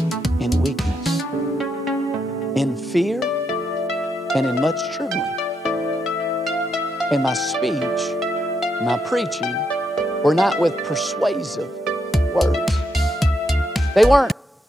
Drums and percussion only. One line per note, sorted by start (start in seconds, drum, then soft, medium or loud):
0.11 closed hi-hat medium
0.25 kick loud
0.25 closed hi-hat medium
0.52 closed hi-hat medium
0.66 closed hi-hat soft
0.79 kick loud
0.79 snare loud
0.79 closed hi-hat medium
1.06 open hi-hat medium
1.20 closed hi-hat soft
12.14 kick loud
12.14 closed hi-hat medium
12.41 closed hi-hat medium
12.68 kick loud
12.68 snare loud
12.68 closed hi-hat medium
12.95 open hi-hat medium
13.22 kick loud
13.22 closed hi-hat medium
13.49 closed hi-hat medium
13.76 kick loud
13.76 snare loud
13.76 closed hi-hat medium
14.03 closed hi-hat medium